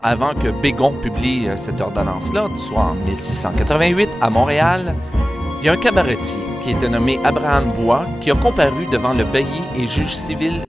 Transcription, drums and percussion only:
0.11 taiko mid soft
0.37 taiko medium
1.17 taiko medium
1.71 taiko mid soft
1.97 taiko medium
2.76 taiko medium
3.29 taiko mid medium
3.55 taiko medium
4.35 taiko low-mid medium
4.62 taiko mid medium
4.88 taiko low medium
5.14 taiko loud
5.94 taiko medium
6.47 taiko mid medium
6.73 taiko loud
7.53 taiko medium
8.06 taiko mid medium
8.34 taiko medium
9.15 taiko medium
9.70 taiko mid soft
9.98 taiko medium

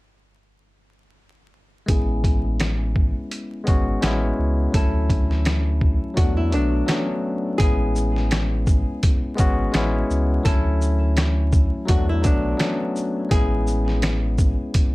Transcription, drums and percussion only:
1.88 kick loud
1.88 closed hi-hat medium
2.24 kick medium
2.24 closed hi-hat medium
2.60 snare loud
2.60 snare medium
2.60 closed hi-hat medium
2.96 kick medium
3.31 closed hi-hat medium
3.67 kick medium
3.67 closed hi-hat medium
4.02 snare loud
4.02 snare medium
4.02 closed hi-hat medium
4.74 kick loud
4.74 closed hi-hat medium
5.10 kick medium
5.10 closed hi-hat medium
5.31 snare soft
5.45 snare loud
5.45 snare medium
5.45 closed hi-hat medium
5.81 kick medium
6.17 kick medium
6.17 closed hi-hat medium
6.52 closed hi-hat medium
6.88 snare loud
6.88 snare medium
6.88 closed hi-hat medium
7.60 kick loud
7.60 closed hi-hat loud
7.96 shaker medium
8.16 snare soft
8.31 snare loud
8.31 closed hi-hat medium
8.67 kick medium
8.67 shaker medium
9.03 kick medium
9.03 closed hi-hat medium
9.38 kick loud
9.38 closed hi-hat medium
9.38 shaker medium
9.74 snare loud
9.74 snare medium
9.74 closed hi-hat medium
10.10 shaker medium
10.46 kick loud
10.46 closed hi-hat loud
10.81 shaker medium
11.17 snare loud
11.17 closed hi-hat medium
11.52 kick loud
11.52 shaker medium
11.88 kick loud
11.88 closed hi-hat medium
12.24 kick medium
12.24 closed hi-hat medium
12.24 shaker medium
12.59 snare loud
12.59 closed hi-hat medium
12.96 shaker medium
13.31 kick loud
13.31 closed hi-hat loud
13.67 shaker medium
13.88 snare soft
14.02 snare loud
14.02 closed hi-hat medium
14.38 kick loud
14.38 shaker medium
14.74 kick medium
14.74 closed hi-hat medium

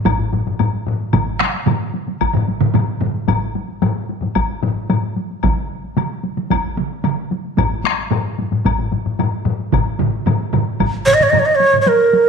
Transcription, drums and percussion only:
0.05 taiko loud
0.05 taiko low-mid medium
0.05 taiko high medium
0.05 high woodblock medium
0.19 taiko low-mid medium
0.19 taiko high soft
0.33 taiko low-mid medium
0.33 taiko high medium
0.47 taiko low-mid medium
0.47 taiko high soft
0.59 taiko low-mid medium
0.59 taiko high medium
0.59 high woodblock soft
0.73 taiko high soft
0.87 taiko low-mid medium
1.00 taiko high soft
1.13 taiko medium
1.13 taiko low-mid medium
1.13 taiko mid medium
1.13 taiko high medium
1.13 high woodblock soft
1.27 taiko high soft
1.39 taiko rim medium
1.39 taiko high medium
1.54 taiko high soft
1.67 taiko low-mid medium
1.67 taiko mid loud
1.67 taiko high medium
1.67 high woodblock soft
1.81 taiko high soft
1.94 taiko high soft
2.08 taiko high soft
2.21 taiko medium
2.21 taiko high medium
2.21 high woodblock medium
2.33 taiko low-mid medium
2.33 taiko mid medium
2.33 taiko high soft
2.48 taiko high medium
2.61 taiko low-mid medium
2.61 taiko mid loud
2.61 taiko high soft
2.74 taiko low-mid medium
2.74 taiko mid loud
2.74 taiko high medium
2.74 high woodblock soft
3.01 taiko low-mid medium
3.01 taiko mid medium
3.01 taiko high medium
3.15 taiko high soft
3.28 taiko medium
3.28 taiko low-mid medium
3.28 taiko high medium
3.28 high woodblock medium
3.42 taiko high soft
3.55 taiko high medium
3.68 taiko high soft
3.82 taiko low-mid loud
3.82 taiko high medium
3.82 high woodblock soft
3.96 taiko high soft
4.09 taiko high soft
4.22 taiko low-mid medium
4.22 taiko high soft
4.35 taiko medium
4.35 taiko high medium
4.35 high woodblock medium
4.49 taiko high soft
4.63 taiko low-mid loud
4.63 taiko high soft
4.76 taiko high soft
4.90 taiko low-mid medium
4.90 taiko high medium
4.90 high woodblock soft
5.03 taiko high soft
5.16 taiko high soft
5.30 taiko high soft
5.43 taiko medium
5.43 taiko mid medium
5.43 taiko high medium
5.43 high woodblock soft
5.57 taiko high soft
5.84 taiko high soft
5.97 taiko mid medium
5.97 taiko high medium
5.97 high woodblock soft
6.10 taiko high soft
6.23 taiko high soft
6.37 taiko mid medium
6.37 taiko high soft
6.50 taiko medium
6.50 taiko high medium
6.50 high woodblock soft
6.63 taiko high soft
6.77 taiko mid medium
6.77 taiko high soft
6.91 taiko high soft
7.04 taiko mid loud
7.04 taiko high medium
7.04 high woodblock soft
7.17 taiko high soft
7.31 taiko high medium
7.45 taiko high soft
7.58 taiko medium
7.58 taiko low-mid medium
7.58 taiko high medium
7.58 high woodblock medium
7.71 taiko high soft
7.84 taiko rim medium
7.84 taiko high medium
7.98 taiko high soft
8.11 taiko low-mid loud
8.11 taiko high medium
8.11 high woodblock soft
8.25 taiko high soft
8.38 taiko low-mid medium
8.38 taiko high soft
8.52 taiko low-mid medium
8.52 taiko high soft
8.65 taiko medium
8.65 taiko low-mid medium
8.65 taiko high medium
8.65 high woodblock medium
8.79 taiko low-mid medium
8.79 taiko high soft
8.92 taiko low-mid medium
8.92 taiko high soft
9.05 taiko low-mid medium
9.05 taiko high soft
9.19 taiko low-mid medium
9.19 taiko high medium
9.19 high woodblock soft
9.32 taiko high soft
9.46 taiko low-mid medium
9.46 taiko high soft
9.59 taiko high soft
9.72 taiko medium
9.72 taiko low-mid medium
9.72 taiko mid medium
9.72 taiko high medium
9.72 high woodblock soft
9.86 taiko high soft
9.99 taiko low-mid medium
9.99 taiko mid loud
9.99 taiko high medium
10.13 taiko high soft
10.26 taiko low-mid loud
10.26 taiko mid medium
10.26 taiko high medium
10.26 high woodblock soft
10.41 taiko high soft
10.53 taiko low-mid medium
10.53 taiko mid loud
10.53 taiko high soft
10.53 high woodblock soft
10.80 taiko loud
10.80 taiko low-mid medium
10.80 taiko mid medium
10.80 taiko high medium
10.80 high woodblock soft
10.93 taiko high soft
11.06 taiko low-mid medium
11.06 taiko mid medium
11.06 taiko high soft
11.20 taiko low-mid medium
11.20 taiko mid medium
11.20 taiko high soft
11.33 taiko low-mid medium
11.33 taiko mid loud
11.33 taiko high medium
11.33 high woodblock soft
11.47 taiko high soft
11.60 taiko high medium
11.73 taiko low-mid medium
11.73 taiko mid medium
11.73 taiko high soft
11.86 taiko high medium
12.00 taiko high soft
12.13 taiko high soft

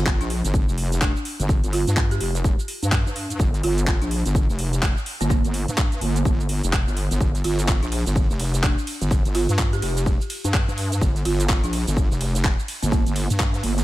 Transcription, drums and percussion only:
0.06 kick loud
0.06 clap loud
0.06 shaker medium
0.21 closed hi-hat medium
0.21 shaker soft
0.30 open hi-hat loud
0.45 closed hi-hat medium
0.45 shaker medium
0.54 kick loud
0.54 shaker medium
0.69 shaker soft
0.78 open hi-hat loud
0.92 closed hi-hat medium
0.92 shaker medium
1.01 kick loud
1.01 clap loud
1.01 shaker medium
1.17 shaker soft
1.25 open hi-hat loud
1.40 closed hi-hat medium
1.40 shaker medium
1.49 kick loud
1.49 shaker medium
1.64 closed hi-hat medium
1.64 shaker soft
1.73 open hi-hat loud
1.87 closed hi-hat medium
1.87 shaker medium
1.97 kick loud
1.97 clap loud
1.97 shaker medium
2.11 closed hi-hat medium
2.11 shaker soft
2.21 open hi-hat loud
2.35 closed hi-hat medium
2.35 shaker medium
2.44 kick loud
2.44 shaker medium
2.59 shaker soft
2.68 open hi-hat loud
2.83 closed hi-hat medium
2.83 shaker medium
2.92 kick loud
2.92 clap loud
2.92 shaker medium
3.07 shaker soft
3.16 open hi-hat loud
3.30 closed hi-hat medium
3.30 shaker medium
3.40 kick loud
3.40 shaker medium
3.54 closed hi-hat medium
3.54 shaker soft
3.63 open hi-hat loud
3.78 closed hi-hat medium
3.78 shaker medium
3.87 kick loud
3.87 clap loud
3.87 shaker medium
4.02 closed hi-hat medium
4.02 shaker soft
4.11 open hi-hat loud
4.26 closed hi-hat medium
4.26 shaker medium
4.35 kick loud
4.35 shaker medium
4.50 shaker soft
4.59 open hi-hat loud
4.73 closed hi-hat medium
4.73 shaker medium
4.83 kick loud
4.83 clap loud
4.83 shaker medium
4.97 shaker soft
5.06 open hi-hat loud
5.21 closed hi-hat medium
5.21 shaker medium
5.30 kick loud
5.30 shaker medium
5.44 closed hi-hat soft
5.44 shaker soft
5.54 open hi-hat loud
5.68 closed hi-hat medium
5.68 shaker medium
5.78 kick loud
5.78 clap loud
5.78 shaker medium
5.92 closed hi-hat medium
5.92 shaker soft
6.01 open hi-hat loud
6.16 closed hi-hat medium
6.16 shaker medium
6.25 kick loud
6.25 shaker medium
6.40 shaker soft
6.49 open hi-hat loud
6.64 closed hi-hat medium
6.64 shaker medium
6.73 kick loud
6.73 clap loud
6.73 shaker medium
6.88 shaker soft
6.97 open hi-hat loud
7.11 closed hi-hat medium
7.11 shaker medium
7.21 kick loud
7.21 shaker medium
7.35 closed hi-hat soft
7.35 shaker soft
7.44 open hi-hat loud
7.44 ride medium
7.59 closed hi-hat medium
7.59 shaker medium
7.68 kick loud
7.68 clap loud
7.68 shaker medium
7.83 closed hi-hat medium
7.83 shaker soft
7.92 open hi-hat loud
7.92 ride medium
8.06 closed hi-hat medium
8.06 shaker medium
8.16 kick loud
8.16 shaker medium
8.31 shaker soft
8.39 open hi-hat loud
8.39 ride medium
8.54 closed hi-hat medium
8.54 shaker medium
8.63 kick loud
8.63 clap loud
8.63 shaker medium
8.78 shaker soft
8.87 open hi-hat loud
8.87 ride medium
9.02 closed hi-hat medium
9.02 shaker medium
9.11 kick loud
9.11 shaker medium
9.25 closed hi-hat medium
9.25 shaker soft
9.35 open hi-hat loud
9.35 ride medium
9.49 closed hi-hat medium
9.49 shaker medium
9.59 kick loud
9.59 clap loud
9.59 shaker medium
9.73 closed hi-hat medium
9.73 shaker soft
9.82 open hi-hat loud
9.82 ride medium
9.97 closed hi-hat medium
9.97 shaker medium
10.06 kick loud
10.06 shaker medium
10.21 shaker soft
10.30 open hi-hat loud
10.30 ride medium
10.44 closed hi-hat medium
10.44 shaker medium
10.54 kick loud
10.54 clap loud
10.54 shaker medium
10.69 shaker soft
10.78 open hi-hat loud
10.78 ride medium
10.92 closed hi-hat medium
10.92 shaker medium
11.01 kick loud
11.01 shaker medium
11.16 closed hi-hat medium
11.16 shaker soft
11.25 open hi-hat loud
11.25 ride medium
11.40 closed hi-hat medium
11.40 shaker medium
11.49 kick loud
11.49 clap loud
11.49 shaker medium
11.64 closed hi-hat medium
11.64 shaker soft
11.73 open hi-hat loud
11.73 ride medium
11.87 closed hi-hat medium
11.87 shaker medium
11.97 kick loud
11.97 shaker medium
12.12 shaker soft
12.21 open hi-hat loud
12.21 ride medium
12.35 closed hi-hat medium
12.35 shaker medium
12.44 kick loud
12.44 clap loud
12.44 shaker medium
12.59 shaker soft
12.68 open hi-hat loud
12.68 ride medium
12.83 closed hi-hat medium
12.83 shaker medium
12.92 kick loud
12.92 shaker medium
13.06 closed hi-hat medium
13.06 shaker soft
13.16 open hi-hat loud
13.16 ride medium
13.30 closed hi-hat medium
13.30 shaker medium
13.40 kick loud
13.40 clap loud
13.40 shaker medium
13.54 closed hi-hat medium
13.54 shaker soft
13.63 open hi-hat loud
13.63 ride medium
13.78 closed hi-hat medium
13.78 shaker medium

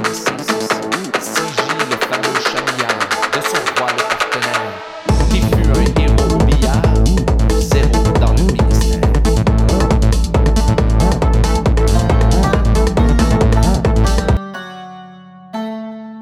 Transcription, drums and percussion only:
0.05 clap medium
0.05 open hi-hat loud
0.17 closed hi-hat medium
0.27 kick loud
0.27 clap medium
0.27 closed hi-hat medium
0.39 closed hi-hat medium
0.49 clap medium
0.49 open hi-hat loud
0.60 closed hi-hat medium
0.71 kick loud
0.71 clap medium
0.71 closed hi-hat medium
0.82 closed hi-hat medium
0.93 clap medium
0.93 open hi-hat loud
1.04 closed hi-hat medium
1.15 kick loud
1.15 clap medium
1.15 closed hi-hat medium
1.26 closed hi-hat medium
1.37 clap loud
1.37 open hi-hat loud
1.48 closed hi-hat medium
1.58 kick loud
1.58 clap medium
1.58 closed hi-hat medium
1.70 clap medium
1.70 closed hi-hat medium
1.80 clap medium
1.80 open hi-hat loud
1.92 clap medium
1.92 closed hi-hat medium
2.02 kick loud
2.02 clap loud
2.02 closed hi-hat medium
2.14 clap medium
2.14 closed hi-hat medium
2.24 clap loud
2.24 open hi-hat loud
2.36 clap medium
2.36 closed hi-hat medium
2.46 kick loud
2.46 clap loud
2.46 closed hi-hat medium
2.58 clap medium
2.58 closed hi-hat medium
2.68 kick medium
2.68 clap loud
2.68 open hi-hat loud
2.79 clap medium
2.79 closed hi-hat medium
2.90 kick loud
2.90 clap loud
2.90 closed hi-hat medium
3.01 clap medium
3.01 closed hi-hat medium
3.12 clap loud
3.12 open hi-hat loud
3.23 clap medium
3.23 closed hi-hat medium
3.34 kick loud
3.34 clap loud
3.34 closed hi-hat medium
3.45 clap medium
3.45 closed hi-hat medium
3.55 clap loud
3.55 open hi-hat loud
3.67 clap medium
3.67 closed hi-hat medium
3.77 kick loud
3.77 clap loud
3.77 closed hi-hat medium
3.89 clap medium
3.89 closed hi-hat medium
3.99 clap loud
3.99 open hi-hat loud
4.11 clap medium
4.11 closed hi-hat medium
4.21 kick loud
4.21 clap loud
4.21 closed hi-hat medium
4.33 clap medium
4.33 closed hi-hat medium
4.43 clap loud
4.43 open hi-hat loud
4.55 clap loud
4.55 closed hi-hat medium
5.09 kick loud
5.09 closed hi-hat medium
5.09 crash loud
5.20 cross-stick medium
5.20 closed hi-hat medium
5.31 open hi-hat loud
5.42 closed hi-hat medium
5.53 kick loud
5.53 cross-stick medium
5.53 closed hi-hat medium
5.64 closed hi-hat medium
5.74 open hi-hat loud
5.86 cross-stick medium
5.86 closed hi-hat medium
5.96 kick loud
5.96 closed hi-hat medium
6.08 closed hi-hat medium
6.18 kick medium
6.18 cross-stick medium
6.18 open hi-hat loud
6.30 closed hi-hat medium
6.40 kick loud
6.40 closed hi-hat medium
6.52 cross-stick medium
6.52 closed hi-hat medium
6.62 open hi-hat loud
6.74 closed hi-hat medium
6.84 kick loud
6.84 cross-stick medium
6.84 closed hi-hat medium
6.96 closed hi-hat medium
7.06 open hi-hat loud
7.17 cross-stick medium
7.17 closed hi-hat medium
7.28 kick loud
7.28 closed hi-hat medium
7.39 closed hi-hat medium
7.50 cross-stick medium
7.50 open hi-hat loud
7.61 closed hi-hat medium
7.72 kick loud
7.72 closed hi-hat medium
7.83 cross-stick medium
7.83 closed hi-hat medium
7.93 open hi-hat loud
8.05 closed hi-hat medium
8.15 kick loud
8.15 cross-stick medium
8.15 closed hi-hat medium
8.27 closed hi-hat medium
8.37 open hi-hat loud
8.49 cross-stick medium
8.49 closed hi-hat medium
8.59 kick loud
8.59 closed hi-hat medium
8.71 closed hi-hat medium
8.81 cross-stick medium
8.81 open hi-hat loud
8.93 closed hi-hat medium
9.03 kick loud
9.03 closed hi-hat medium
9.15 cross-stick medium
9.15 closed hi-hat medium
9.25 open hi-hat loud
9.36 closed hi-hat medium
9.47 kick loud
9.47 cross-stick medium
9.47 closed hi-hat medium
9.58 closed hi-hat medium
9.69 kick medium
9.69 open hi-hat loud
9.80 cross-stick medium
9.80 closed hi-hat medium
9.91 kick loud
9.91 closed hi-hat medium
10.02 closed hi-hat medium
10.12 cross-stick medium
10.12 open hi-hat loud
10.24 closed hi-hat medium
10.34 kick loud
10.34 closed hi-hat medium
10.46 cross-stick medium
10.46 closed hi-hat medium
10.56 open hi-hat loud
10.68 closed hi-hat medium
10.78 kick loud
10.78 cross-stick medium
10.78 closed hi-hat medium
10.90 closed hi-hat medium
11.00 open hi-hat loud
11.12 cross-stick medium
11.12 closed hi-hat medium
11.22 kick loud
11.22 closed hi-hat medium
11.33 closed hi-hat medium
11.44 cross-stick medium
11.44 open hi-hat loud
11.55 closed hi-hat medium
11.66 kick loud
11.66 closed hi-hat medium
11.77 cross-stick medium
11.77 closed hi-hat medium
11.88 open hi-hat loud
11.99 closed hi-hat medium
12.10 kick loud
12.10 closed hi-hat medium
12.21 cross-stick medium
12.21 closed hi-hat medium
12.31 open hi-hat loud
12.43 closed hi-hat medium
12.53 kick loud
12.53 cross-stick medium
12.53 closed hi-hat medium
12.65 closed hi-hat medium
12.75 open hi-hat loud
12.87 cross-stick medium
12.87 closed hi-hat medium
12.97 kick loud
12.97 closed hi-hat medium
13.09 closed hi-hat medium
13.19 kick medium
13.19 cross-stick medium
13.19 open hi-hat loud
13.31 closed hi-hat medium
13.41 kick loud
13.41 closed hi-hat medium
13.52 cross-stick medium
13.52 closed hi-hat medium
13.63 open hi-hat loud
13.74 closed hi-hat medium
13.85 kick loud
13.85 cross-stick medium
13.85 closed hi-hat medium
13.96 closed hi-hat medium
14.07 open hi-hat loud
14.18 cross-stick medium
14.18 closed hi-hat medium
14.28 kick loud
14.28 closed hi-hat medium

